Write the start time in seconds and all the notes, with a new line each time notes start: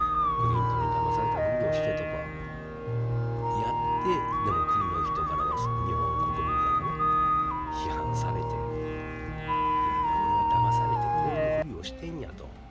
Already playing: D#2 A#2 D#3 D#6
0.15 D6
0.30 C#6
0.37 A#2
0.55 B5
0.81 A#5
1.00 D#3
1.37 D#5
1.61 D#3
2.26 D#2
2.86 A#2
3.08 A#2
3.43 A#5
3.71 D#3
3.98 B5
4.31 D#3 C#6
4.51 D#6
4.67 D#6
4.81 C#6
4.93 D#2 D#6
5.05 C#6
5.17 D#6
5.27 C#6
5.40 D#6
5.52 B5
5.57 A#2
5.66 C#6
6.19 D#3
6.48 D#6
6.80 D#3 C#6
6.99 D#6
7.42 D#2
7.51 B5
7.67 A#5
8.04 A#2
8.67 D#3
9.28 D#3
9.48 B5
9.90 D#2
10.04 A#5
10.53 A#2
10.96 G#5
11.14 D#3
11.36 D#5